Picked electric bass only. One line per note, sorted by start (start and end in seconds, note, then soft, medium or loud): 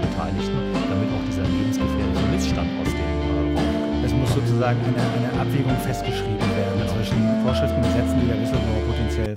0.03 0.84 G1 loud
1.10 1.36 G1 medium
1.44 1.58 G1 medium
1.81 2.62 D2 medium
2.86 3.67 D2 loud
3.93 4.20 D2 medium
4.27 5.09 A#1 loud
5.34 5.61 A#1 loud
5.70 6.52 G1 loud
6.76 7.04 G1 medium
7.11 7.25 A1 loud
7.49 8.30 E2 loud
8.53 9.26 D2 loud